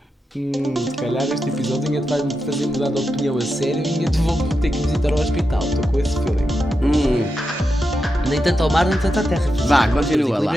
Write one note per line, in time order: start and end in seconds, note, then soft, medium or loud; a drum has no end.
0.54 0.60 C4 medium
0.54 closed hi-hat medium
0.65 0.72 D3 medium
0.65 0.72 A3 medium
0.65 0.72 C4 medium
0.65 0.69 D4 medium
0.65 0.72 F4 medium
0.65 closed hi-hat soft
0.76 0.91 D3 medium
0.76 0.91 A3 medium
0.76 0.91 C4 medium
0.76 0.82 F4 loud
0.76 0.91 F4 medium
0.76 open hi-hat loud
0.87 0.89 C4 loud
0.87 closed hi-hat medium
0.98 1.13 D3 medium
0.98 1.13 A3 medium
0.98 1.13 C4 medium
0.98 1.04 D4 medium
0.98 1.13 F4 medium
0.98 closed hi-hat medium
1.09 1.15 F4 medium
1.20 1.28 D3 medium
1.20 1.28 A3 medium
1.20 1.24 C4 medium
1.20 1.28 C4 medium
1.20 1.28 F4 medium
1.20 open hi-hat medium
1.31 1.47 D3 medium
1.31 1.47 A3 medium
1.31 1.47 C4 medium
1.31 1.35 D4 loud
1.31 1.47 F4 medium
1.31 closed hi-hat medium
1.42 1.48 F4 medium
1.42 closed hi-hat medium
1.53 1.61 D3 medium
1.53 1.61 A3 medium
1.53 1.57 C4 medium
1.53 1.61 C4 medium
1.53 1.61 F4 medium
1.64 1.80 D3 medium
1.64 1.80 A3 medium
1.64 1.80 C4 medium
1.64 1.80 F4 medium
1.64 open hi-hat loud
1.75 closed hi-hat medium
1.86 2.02 D3 medium
1.86 2.02 A3 medium
1.86 2.02 C4 medium
1.86 1.89 D4 medium
1.86 2.02 F4 medium
1.86 closed hi-hat medium
1.97 2.01 F4 medium
2.08 2.16 D3 medium
2.08 2.16 A3 medium
2.08 2.12 C4 medium
2.08 2.16 C4 medium
2.08 2.16 F4 medium
2.08 open hi-hat medium
2.19 2.27 D3 medium
2.19 2.27 A3 medium
2.19 2.27 C4 medium
2.19 2.23 D4 loud
2.19 2.27 F4 medium
2.19 closed hi-hat medium
2.30 2.36 F4 medium
2.30 closed hi-hat medium
2.41 2.49 D3 medium
2.41 2.49 A3 medium
2.41 2.47 C4 medium
2.41 2.49 C4 medium
2.41 2.49 F4 medium
2.41 closed hi-hat soft
2.52 2.68 D3 medium
2.52 2.68 A3 medium
2.52 2.68 C4 medium
2.52 2.58 D4 medium
2.52 2.68 F4 medium
2.52 open hi-hat loud
2.63 2.67 F4 medium
2.63 closed hi-hat medium
2.74 2.90 D3 medium
2.74 2.90 A3 medium
2.74 2.77 C4 medium
2.74 2.90 C4 medium
2.74 2.90 F4 medium
2.74 closed hi-hat medium
2.85 2.92 D4 medium
2.85 closed hi-hat soft
2.96 3.04 D3 medium
2.96 3.04 A3 medium
2.96 3.04 C4 medium
2.96 3.03 F4 medium
2.96 3.04 F4 medium
2.96 open hi-hat medium
3.07 3.23 D3 medium
3.07 3.23 A3 medium
3.07 3.12 C4 loud
3.07 3.23 C4 medium
3.07 3.23 F4 medium
3.07 closed hi-hat soft
3.18 3.23 D4 medium
3.18 closed hi-hat medium
3.29 3.37 D3 medium
3.29 3.37 A3 medium
3.29 3.37 C4 medium
3.29 3.36 F4 medium
3.29 3.37 F4 medium
3.40 3.56 D3 medium
3.40 3.56 A3 medium
3.40 3.47 C4 medium
3.40 3.56 C4 medium
3.40 3.56 F4 medium
3.40 open hi-hat loud
3.51 3.56 D4 medium
3.51 closed hi-hat medium
3.62 3.78 D3 medium
3.62 3.78 A3 medium
3.62 3.78 C4 medium
3.62 3.65 F4 medium
3.62 3.78 F4 medium
3.62 closed hi-hat medium
3.73 3.78 C4 medium
3.73 closed hi-hat soft
3.85 3.92 D3 medium
3.85 3.92 A3 medium
3.85 3.92 C4 medium
3.85 3.91 D4 medium
3.85 3.92 F4 medium
3.85 open hi-hat medium
3.96 4.03 D3 medium
3.96 4.03 A3 medium
3.96 4.03 C4 medium
3.96 4.03 F4 medium
3.96 closed hi-hat medium
4.07 4.13 C4 medium
4.07 kick loud
4.07 closed hi-hat medium
4.18 4.25 D3 medium
4.18 4.25 A3 medium
4.18 4.22 D4 medium
4.18 4.26 D4 medium
4.18 4.25 F4 medium
4.18 closed hi-hat soft
4.29 4.37 D2 medium
4.29 4.44 D3 medium
4.29 4.44 A3 medium
4.29 4.44 D4 medium
4.29 4.35 F4 loud
4.29 4.44 F4 medium
4.29 open hi-hat loud
4.40 4.48 D2 medium
4.40 4.42 C4 loud
4.40 closed hi-hat medium
4.51 4.66 D3 medium
4.51 4.66 A3 medium
4.51 4.66 D4 medium
4.51 4.57 D4 loud
4.51 4.66 F4 medium
4.51 kick loud
4.51 closed hi-hat medium
4.62 4.70 D1 medium
4.62 4.68 F4 medium
4.73 4.81 D3 medium
4.73 4.81 A3 medium
4.73 4.77 C4 medium
4.73 4.81 D4 medium
4.73 4.81 F4 medium
4.73 open hi-hat medium
4.84 4.92 D2 medium
4.84 4.99 D3 medium
4.84 4.99 A3 medium
4.84 4.88 D4 loud
4.84 4.99 D4 medium
4.84 4.99 F4 medium
4.84 closed hi-hat soft
4.95 5.01 F4 medium
4.95 kick loud
4.95 closed hi-hat medium
5.06 5.14 D3 medium
5.06 5.14 A3 medium
5.06 5.10 C4 medium
5.06 5.14 D4 medium
5.06 5.14 F4 medium
5.17 5.25 D2 medium
5.17 5.32 D3 medium
5.17 5.32 A3 medium
5.17 5.32 D4 medium
5.17 5.32 F4 medium
5.17 open hi-hat loud
5.28 5.36 D2 medium
5.28 closed hi-hat soft
5.39 5.54 D3 medium
5.39 5.54 A3 medium
5.39 5.54 D4 medium
5.39 5.41 D4 medium
5.39 5.54 F4 medium
5.39 kick loud
5.39 closed hi-hat medium
5.50 5.58 D2 medium
5.50 5.54 F4 medium
5.61 5.69 D3 medium
5.61 5.69 A3 medium
5.61 5.65 C4 medium
5.61 5.69 D4 medium
5.61 5.69 F4 medium
5.61 open hi-hat medium
5.72 5.80 D2 medium
5.72 5.80 D3 medium
5.72 5.80 A3 medium
5.72 5.80 D4 medium
5.72 5.76 D4 loud
5.72 5.80 F4 medium
5.72 closed hi-hat soft
5.83 5.89 F4 medium
5.83 kick loud
5.83 closed hi-hat medium
5.94 6.02 D3 medium
5.94 6.02 A3 medium
5.94 6.00 C4 medium
5.94 6.02 D4 medium
5.94 6.02 F4 medium
5.94 closed hi-hat soft
6.05 6.13 D2 medium
6.05 6.21 D3 medium
6.05 6.21 A3 medium
6.05 6.21 D4 medium
6.05 6.11 D4 medium
6.05 6.21 F4 medium
6.05 open hi-hat loud
6.16 6.24 D2 medium
6.16 6.20 F4 medium
6.16 closed hi-hat soft
6.27 6.43 D3 medium
6.27 6.43 A3 medium
6.27 6.30 C4 medium
6.27 6.43 D4 medium
6.27 6.43 F4 medium
6.27 kick loud
6.27 closed hi-hat medium
6.38 6.46 D1 medium
6.38 6.44 D4 medium
6.38 closed hi-hat soft
6.49 6.57 D3 medium
6.49 6.57 A3 medium
6.49 6.57 D4 medium
6.49 6.57 F4 medium
6.49 6.55 F4 medium
6.49 kick medium
6.49 open hi-hat medium
6.60 6.68 D2 medium
6.60 6.76 D3 medium
6.60 6.76 A3 medium
6.60 6.64 C4 loud
6.60 6.76 D4 medium
6.60 6.76 F4 medium
6.60 closed hi-hat soft
6.71 6.75 D4 medium
6.71 kick loud
6.71 closed hi-hat medium
6.71 reverse cymbal medium
6.82 6.90 D3 medium
6.82 6.90 A3 medium
6.82 6.90 D4 medium
6.82 6.90 F4 medium
6.82 6.89 F4 medium
6.93 7.01 D2 medium
6.93 7.09 D3 medium
6.93 7.09 A3 medium
6.93 7.00 C4 medium
6.93 7.09 D4 medium
6.93 7.09 F4 medium
6.93 open hi-hat loud
7.04 7.13 D1 medium
7.04 7.09 D4 medium
7.04 closed hi-hat soft
7.38 clap medium
7.49 clap loud
7.60 7.66 C4 medium
7.60 7.69 D5 loud
7.60 kick loud
7.60 closed hi-hat medium
7.60 crash medium
7.71 7.78 D3 medium
7.71 7.78 A3 medium
7.71 7.78 C4 medium
7.71 7.75 D4 medium
7.71 7.80 D4 medium
7.71 7.79 F4 medium
7.71 closed hi-hat soft
7.82 7.90 D2 medium
7.82 7.97 D3 medium
7.82 7.97 A3 medium
7.82 7.97 C4 medium
7.82 7.97 F4 medium
7.82 7.88 F4 loud
7.82 7.91 F5 medium
7.82 open hi-hat loud
7.93 8.01 D2 medium
7.93 7.95 C4 loud
7.93 8.03 D4 medium
7.93 closed hi-hat medium
8.04 8.19 D3 medium
8.04 8.19 A3 medium
8.04 8.19 C4 medium
8.04 8.10 D4 loud
8.04 8.19 F4 medium
8.04 8.14 F5 medium
8.04 kick loud
8.04 clap loud
8.04 closed hi-hat medium
8.15 8.23 D1 medium
8.15 8.25 D4 medium
8.15 8.21 F4 medium
8.15 closed hi-hat soft
8.26 8.34 D3 medium
8.26 8.34 A3 medium
8.26 8.30 C4 medium
8.26 8.34 C4 medium
8.26 8.36 D4 medium
8.26 8.34 F4 medium
8.26 open hi-hat medium
8.37 8.45 D2 medium
8.37 8.52 D3 medium
8.37 8.52 A3 medium
8.37 8.52 C4 medium
8.37 8.41 D4 loud
8.37 8.47 D4 medium
8.37 8.52 F4 medium
8.37 closed hi-hat medium
8.48 8.54 F4 medium
8.48 8.58 G5 medium
8.48 kick loud
8.48 closed hi-hat medium
8.59 8.67 D3 medium
8.59 8.67 A3 medium
8.59 8.67 C4 medium
8.59 8.63 C4 medium
8.59 8.69 D4 medium
8.59 8.67 F4 medium
8.59 closed hi-hat soft
8.70 8.78 D2 medium
8.70 8.85 D3 medium
8.70 8.85 A3 loud
8.70 8.85 C4 medium
8.70 8.85 F4 medium
8.70 8.80 F5 medium
8.70 open hi-hat loud
8.81 8.89 D2 medium
8.81 8.91 D4 medium
8.81 closed hi-hat medium
8.92 9.07 D3 medium
8.92 9.07 A3 medium
8.92 9.07 C4 medium
8.92 8.95 D4 medium
8.92 9.07 F4 medium
8.92 9.02 D5 medium
8.92 kick loud
8.92 clap loud
8.92 closed hi-hat medium
9.03 9.11 D2 medium
9.03 9.13 D4 medium
9.03 9.07 F4 medium
9.03 closed hi-hat soft
9.14 9.22 D3 medium
9.14 9.22 A3 medium
9.14 9.22 C4 medium
9.14 9.18 C4 medium
9.14 9.24 D4 medium
9.14 9.22 F4 medium
9.14 open hi-hat medium
9.25 9.33 D2 medium
9.25 9.33 D3 medium
9.25 9.33 A3 medium
9.25 9.33 C4 medium
9.25 9.29 D4 loud
9.25 9.35 D4 medium
9.25 9.33 F4 medium
9.25 closed hi-hat medium
9.36 9.42 F4 medium
9.36 9.46 C5 loud
9.36 kick loud
9.36 closed hi-hat medium
9.47 9.55 D3 medium
9.47 9.55 A3 medium
9.47 9.55 C4 medium
9.47 9.53 C4 medium
9.47 9.57 D4 medium
9.47 9.55 F4 medium
9.47 closed hi-hat soft
9.58 9.66 D2 medium
9.58 9.73 D3 medium
9.58 9.73 A3 medium
9.58 9.73 C4 medium
9.58 9.64 D4 medium
9.58 9.73 F4 medium
9.58 9.68 E5 medium
9.58 open hi-hat loud
9.69 9.77 D2 medium
9.69 9.79 D4 medium
9.69 9.73 F4 medium
9.69 closed hi-hat medium
9.80 9.96 D3 medium
9.80 9.96 A3 medium
9.80 9.96 C4 medium
9.80 9.83 C4 medium
9.80 9.96 F4 medium
9.80 9.90 E5 loud
9.80 kick loud
9.80 clap loud
9.80 closed hi-hat medium
9.91 9.99 D1 medium
9.91 9.97 D4 medium
9.91 10.01 D4 medium
9.91 closed hi-hat soft
10.02 10.10 D3 medium
10.02 10.10 A3 medium
10.02 10.10 C4 medium
10.02 10.12 D4 medium
10.02 10.10 F4 medium
10.02 10.08 F4 medium
10.02 open hi-hat medium